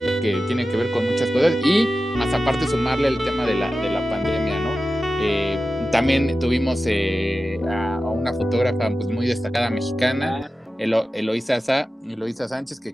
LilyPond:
<<
  \new Staff \with { instrumentName = "Alto saxophone" } { \time 4/4 \key b \minor \tempo 4 = 115 b'8 a'8 b'2 g'4 | fis'4 a'4 a'8 fis'8 e'4 | e'8 fis'8 e'8 fis'8 e'4. r8 | r1 |
r1 | }
  \new Staff \with { instrumentName = "Tine electric piano" } { \time 4/4 \key b \minor << { r1 | r1 | r1 | r2. r16 e''16 d''16 b'16~ |
b'16 r2. r8. | } \\ { <b d' g' b'>4. r8 <b d' g' b'>8 <b d' g' b'>4 r8 | <b d' fis' gis' a'>4. r4 <b d' fis' a'>4 r8 | <d' e' fis' a'>4. r4 <d' e' fis' b'>4 <b e' fis' g' b'>8~ | <b e' fis' g' b'>4 r4. <b e' g' b'>4 r8 |
<b d' g' b'>4. r4 <b d' g' cis''>4 r8 | } >> }
  \new Staff \with { instrumentName = "Tine electric piano" } { \clef bass \time 4/4 \key b \minor g,1 | <b,, b,>1 | <d, d>2.~ <d, d>8 <e, e>8~ | <e, e>2.~ <e, e>8 r8 |
g,1 | }
>>